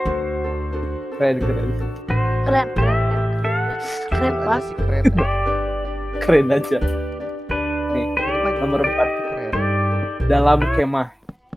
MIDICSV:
0, 0, Header, 1, 4, 480
1, 0, Start_track
1, 0, Key_signature, 1, "major"
1, 0, Tempo, 676437
1, 41, Time_signature, 4, 2, 24, 8
1, 7675, End_track
2, 0, Start_track
2, 0, Title_t, "Pedal steel guitar"
2, 0, Program_c, 0, 26
2, 0, Note_on_c, 0, 66, 67
2, 0, Note_on_c, 0, 72, 95
2, 1250, Note_off_c, 0, 72, 0
2, 1254, Note_off_c, 0, 66, 0
2, 1490, Note_on_c, 0, 66, 59
2, 1494, Note_on_c, 0, 72, 75
2, 1937, Note_off_c, 0, 66, 0
2, 1974, Note_on_c, 0, 76, 89
2, 1975, Note_on_c, 0, 67, 76
2, 1980, Note_off_c, 0, 72, 0
2, 2419, Note_off_c, 0, 67, 0
2, 2443, Note_on_c, 0, 69, 74
2, 2445, Note_on_c, 0, 78, 96
2, 2460, Note_off_c, 0, 76, 0
2, 2892, Note_off_c, 0, 69, 0
2, 2923, Note_on_c, 0, 76, 71
2, 2926, Note_on_c, 0, 67, 59
2, 2935, Note_off_c, 0, 78, 0
2, 3372, Note_off_c, 0, 76, 0
2, 3374, Note_off_c, 0, 67, 0
2, 3679, Note_on_c, 0, 67, 74
2, 3680, Note_on_c, 0, 74, 87
2, 5087, Note_off_c, 0, 74, 0
2, 5088, Note_off_c, 0, 67, 0
2, 5330, Note_on_c, 0, 71, 75
2, 5338, Note_on_c, 0, 62, 53
2, 5779, Note_off_c, 0, 62, 0
2, 5794, Note_off_c, 0, 71, 0
2, 5797, Note_on_c, 0, 74, 96
2, 5811, Note_on_c, 0, 67, 76
2, 6256, Note_off_c, 0, 67, 0
2, 6270, Note_off_c, 0, 74, 0
2, 6272, Note_on_c, 0, 74, 91
2, 6294, Note_on_c, 0, 67, 74
2, 6350, Note_off_c, 0, 74, 0
2, 6350, Note_on_c, 0, 75, 91
2, 6737, Note_off_c, 0, 67, 0
2, 6761, Note_off_c, 0, 75, 0
2, 6764, Note_on_c, 0, 74, 88
2, 6779, Note_on_c, 0, 67, 64
2, 7213, Note_off_c, 0, 74, 0
2, 7220, Note_off_c, 0, 67, 0
2, 7533, Note_on_c, 0, 73, 100
2, 7538, Note_on_c, 0, 64, 69
2, 7675, Note_off_c, 0, 64, 0
2, 7675, Note_off_c, 0, 73, 0
2, 7675, End_track
3, 0, Start_track
3, 0, Title_t, "Ukulele"
3, 0, Program_c, 1, 24
3, 36, Note_on_c, 1, 72, 74
3, 40, Note_on_c, 1, 62, 76
3, 46, Note_on_c, 1, 66, 76
3, 47, Note_on_c, 1, 69, 83
3, 304, Note_off_c, 1, 69, 0
3, 310, Note_off_c, 1, 72, 0
3, 313, Note_on_c, 1, 69, 58
3, 314, Note_off_c, 1, 66, 0
3, 317, Note_off_c, 1, 62, 0
3, 323, Note_on_c, 1, 66, 56
3, 327, Note_on_c, 1, 62, 46
3, 510, Note_off_c, 1, 62, 0
3, 512, Note_off_c, 1, 69, 0
3, 514, Note_on_c, 1, 72, 64
3, 516, Note_off_c, 1, 66, 0
3, 518, Note_on_c, 1, 62, 69
3, 525, Note_on_c, 1, 66, 61
3, 529, Note_on_c, 1, 69, 67
3, 782, Note_off_c, 1, 69, 0
3, 788, Note_off_c, 1, 72, 0
3, 790, Note_off_c, 1, 66, 0
3, 791, Note_on_c, 1, 69, 54
3, 796, Note_off_c, 1, 62, 0
3, 799, Note_on_c, 1, 66, 53
3, 804, Note_on_c, 1, 62, 44
3, 997, Note_off_c, 1, 62, 0
3, 997, Note_off_c, 1, 69, 0
3, 998, Note_off_c, 1, 66, 0
3, 1000, Note_on_c, 1, 72, 74
3, 1006, Note_on_c, 1, 62, 94
3, 1006, Note_on_c, 1, 66, 92
3, 1013, Note_on_c, 1, 69, 93
3, 1270, Note_off_c, 1, 69, 0
3, 1276, Note_off_c, 1, 72, 0
3, 1277, Note_off_c, 1, 66, 0
3, 1278, Note_on_c, 1, 69, 59
3, 1279, Note_off_c, 1, 62, 0
3, 1285, Note_on_c, 1, 66, 61
3, 1292, Note_on_c, 1, 62, 48
3, 1481, Note_off_c, 1, 69, 0
3, 1482, Note_off_c, 1, 66, 0
3, 1483, Note_off_c, 1, 62, 0
3, 1483, Note_on_c, 1, 72, 66
3, 1491, Note_on_c, 1, 62, 60
3, 1491, Note_on_c, 1, 66, 65
3, 1498, Note_on_c, 1, 69, 66
3, 1746, Note_off_c, 1, 69, 0
3, 1752, Note_off_c, 1, 72, 0
3, 1755, Note_on_c, 1, 69, 47
3, 1757, Note_off_c, 1, 66, 0
3, 1762, Note_off_c, 1, 62, 0
3, 1765, Note_on_c, 1, 66, 47
3, 1772, Note_on_c, 1, 62, 41
3, 1953, Note_off_c, 1, 69, 0
3, 1956, Note_on_c, 1, 72, 76
3, 1957, Note_off_c, 1, 62, 0
3, 1959, Note_on_c, 1, 64, 83
3, 1961, Note_on_c, 1, 67, 74
3, 1963, Note_off_c, 1, 66, 0
3, 1966, Note_on_c, 1, 69, 76
3, 2231, Note_off_c, 1, 69, 0
3, 2234, Note_off_c, 1, 72, 0
3, 2236, Note_off_c, 1, 64, 0
3, 2237, Note_off_c, 1, 67, 0
3, 2240, Note_on_c, 1, 69, 60
3, 2246, Note_on_c, 1, 67, 55
3, 2250, Note_on_c, 1, 64, 50
3, 2434, Note_off_c, 1, 64, 0
3, 2434, Note_off_c, 1, 69, 0
3, 2437, Note_on_c, 1, 72, 52
3, 2438, Note_off_c, 1, 67, 0
3, 2443, Note_on_c, 1, 64, 65
3, 2447, Note_on_c, 1, 67, 62
3, 2450, Note_on_c, 1, 69, 63
3, 2708, Note_off_c, 1, 69, 0
3, 2714, Note_off_c, 1, 72, 0
3, 2717, Note_off_c, 1, 64, 0
3, 2717, Note_off_c, 1, 67, 0
3, 2717, Note_on_c, 1, 69, 54
3, 2725, Note_on_c, 1, 67, 44
3, 2727, Note_on_c, 1, 64, 45
3, 2915, Note_off_c, 1, 64, 0
3, 2915, Note_off_c, 1, 69, 0
3, 2918, Note_on_c, 1, 72, 82
3, 2919, Note_off_c, 1, 67, 0
3, 2923, Note_on_c, 1, 64, 79
3, 2927, Note_on_c, 1, 67, 89
3, 2929, Note_on_c, 1, 69, 87
3, 3182, Note_off_c, 1, 69, 0
3, 3186, Note_off_c, 1, 67, 0
3, 3187, Note_off_c, 1, 72, 0
3, 3190, Note_on_c, 1, 69, 57
3, 3194, Note_on_c, 1, 67, 49
3, 3196, Note_off_c, 1, 64, 0
3, 3204, Note_on_c, 1, 64, 44
3, 3386, Note_off_c, 1, 69, 0
3, 3389, Note_off_c, 1, 64, 0
3, 3389, Note_on_c, 1, 72, 65
3, 3392, Note_off_c, 1, 67, 0
3, 3397, Note_on_c, 1, 64, 68
3, 3401, Note_on_c, 1, 67, 68
3, 3405, Note_on_c, 1, 69, 66
3, 3656, Note_off_c, 1, 69, 0
3, 3661, Note_off_c, 1, 67, 0
3, 3662, Note_off_c, 1, 72, 0
3, 3665, Note_on_c, 1, 69, 47
3, 3669, Note_off_c, 1, 64, 0
3, 3670, Note_on_c, 1, 67, 50
3, 3678, Note_on_c, 1, 64, 45
3, 3869, Note_off_c, 1, 67, 0
3, 3872, Note_on_c, 1, 71, 73
3, 3873, Note_off_c, 1, 69, 0
3, 3876, Note_off_c, 1, 64, 0
3, 3877, Note_on_c, 1, 62, 75
3, 3879, Note_on_c, 1, 67, 86
3, 3882, Note_on_c, 1, 74, 90
3, 4142, Note_off_c, 1, 74, 0
3, 4150, Note_on_c, 1, 74, 54
3, 4151, Note_off_c, 1, 71, 0
3, 4154, Note_off_c, 1, 62, 0
3, 4155, Note_off_c, 1, 67, 0
3, 4162, Note_on_c, 1, 67, 53
3, 4166, Note_on_c, 1, 62, 41
3, 4350, Note_off_c, 1, 62, 0
3, 4351, Note_off_c, 1, 67, 0
3, 4351, Note_on_c, 1, 71, 57
3, 4356, Note_off_c, 1, 74, 0
3, 4358, Note_on_c, 1, 62, 65
3, 4360, Note_on_c, 1, 67, 68
3, 4365, Note_on_c, 1, 74, 71
3, 4623, Note_off_c, 1, 74, 0
3, 4630, Note_off_c, 1, 71, 0
3, 4631, Note_off_c, 1, 67, 0
3, 4632, Note_on_c, 1, 74, 54
3, 4634, Note_off_c, 1, 62, 0
3, 4639, Note_on_c, 1, 67, 51
3, 4645, Note_on_c, 1, 62, 47
3, 4829, Note_off_c, 1, 62, 0
3, 4833, Note_off_c, 1, 67, 0
3, 4834, Note_on_c, 1, 71, 92
3, 4836, Note_off_c, 1, 74, 0
3, 4838, Note_on_c, 1, 62, 91
3, 4842, Note_on_c, 1, 67, 91
3, 4845, Note_on_c, 1, 74, 91
3, 5101, Note_off_c, 1, 74, 0
3, 5109, Note_off_c, 1, 67, 0
3, 5110, Note_on_c, 1, 74, 61
3, 5112, Note_off_c, 1, 71, 0
3, 5114, Note_off_c, 1, 62, 0
3, 5117, Note_on_c, 1, 67, 53
3, 5122, Note_on_c, 1, 62, 49
3, 5314, Note_off_c, 1, 62, 0
3, 5315, Note_off_c, 1, 74, 0
3, 5317, Note_off_c, 1, 67, 0
3, 5317, Note_on_c, 1, 71, 66
3, 5323, Note_on_c, 1, 62, 60
3, 5325, Note_on_c, 1, 67, 62
3, 5331, Note_on_c, 1, 74, 69
3, 5593, Note_off_c, 1, 71, 0
3, 5593, Note_off_c, 1, 74, 0
3, 5597, Note_off_c, 1, 62, 0
3, 5598, Note_off_c, 1, 67, 0
3, 5602, Note_on_c, 1, 74, 48
3, 5611, Note_on_c, 1, 67, 43
3, 5616, Note_on_c, 1, 62, 37
3, 5792, Note_off_c, 1, 74, 0
3, 5795, Note_on_c, 1, 72, 75
3, 5798, Note_off_c, 1, 67, 0
3, 5801, Note_off_c, 1, 62, 0
3, 5804, Note_on_c, 1, 63, 74
3, 5806, Note_on_c, 1, 67, 75
3, 5807, Note_on_c, 1, 69, 82
3, 6064, Note_off_c, 1, 69, 0
3, 6070, Note_off_c, 1, 72, 0
3, 6073, Note_off_c, 1, 67, 0
3, 6073, Note_on_c, 1, 69, 56
3, 6077, Note_off_c, 1, 63, 0
3, 6082, Note_on_c, 1, 67, 50
3, 6088, Note_on_c, 1, 63, 49
3, 6273, Note_off_c, 1, 63, 0
3, 6275, Note_off_c, 1, 69, 0
3, 6278, Note_on_c, 1, 72, 56
3, 6279, Note_off_c, 1, 67, 0
3, 6282, Note_on_c, 1, 63, 61
3, 6287, Note_on_c, 1, 67, 61
3, 6290, Note_on_c, 1, 69, 65
3, 6547, Note_off_c, 1, 69, 0
3, 6553, Note_off_c, 1, 72, 0
3, 6555, Note_off_c, 1, 67, 0
3, 6556, Note_off_c, 1, 63, 0
3, 6556, Note_on_c, 1, 69, 48
3, 6563, Note_on_c, 1, 67, 45
3, 6570, Note_on_c, 1, 63, 41
3, 6754, Note_off_c, 1, 69, 0
3, 6756, Note_off_c, 1, 63, 0
3, 6757, Note_off_c, 1, 67, 0
3, 6757, Note_on_c, 1, 72, 84
3, 6764, Note_on_c, 1, 63, 75
3, 6765, Note_on_c, 1, 67, 76
3, 6771, Note_on_c, 1, 69, 80
3, 7025, Note_off_c, 1, 69, 0
3, 7031, Note_off_c, 1, 72, 0
3, 7033, Note_off_c, 1, 67, 0
3, 7034, Note_on_c, 1, 69, 56
3, 7037, Note_off_c, 1, 63, 0
3, 7042, Note_on_c, 1, 67, 52
3, 7050, Note_on_c, 1, 63, 43
3, 7234, Note_off_c, 1, 69, 0
3, 7236, Note_off_c, 1, 63, 0
3, 7237, Note_off_c, 1, 67, 0
3, 7237, Note_on_c, 1, 72, 57
3, 7244, Note_on_c, 1, 63, 61
3, 7245, Note_on_c, 1, 67, 67
3, 7252, Note_on_c, 1, 69, 59
3, 7509, Note_off_c, 1, 69, 0
3, 7514, Note_off_c, 1, 72, 0
3, 7517, Note_on_c, 1, 69, 49
3, 7518, Note_off_c, 1, 63, 0
3, 7518, Note_off_c, 1, 67, 0
3, 7527, Note_on_c, 1, 67, 47
3, 7675, Note_off_c, 1, 67, 0
3, 7675, Note_off_c, 1, 69, 0
3, 7675, End_track
4, 0, Start_track
4, 0, Title_t, "Upright bass"
4, 0, Program_c, 2, 32
4, 39, Note_on_c, 2, 38, 99
4, 663, Note_off_c, 2, 38, 0
4, 997, Note_on_c, 2, 33, 85
4, 1310, Note_off_c, 2, 33, 0
4, 1480, Note_on_c, 2, 33, 89
4, 1791, Note_off_c, 2, 33, 0
4, 1960, Note_on_c, 2, 33, 101
4, 2583, Note_off_c, 2, 33, 0
4, 2920, Note_on_c, 2, 40, 87
4, 3231, Note_off_c, 2, 40, 0
4, 3396, Note_on_c, 2, 30, 87
4, 3875, Note_off_c, 2, 30, 0
4, 3875, Note_on_c, 2, 31, 103
4, 4499, Note_off_c, 2, 31, 0
4, 4836, Note_on_c, 2, 38, 91
4, 5148, Note_off_c, 2, 38, 0
4, 5316, Note_on_c, 2, 38, 83
4, 5797, Note_off_c, 2, 38, 0
4, 5797, Note_on_c, 2, 36, 92
4, 6421, Note_off_c, 2, 36, 0
4, 6760, Note_on_c, 2, 43, 88
4, 7071, Note_off_c, 2, 43, 0
4, 7237, Note_on_c, 2, 35, 85
4, 7675, Note_off_c, 2, 35, 0
4, 7675, End_track
0, 0, End_of_file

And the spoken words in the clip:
Keren, keren, keren. Keren, keren, keren. Keren Jujur aja banget. sih keren ya. Keren aja. Ini mah Nomor empat. keren. Dalam kemah.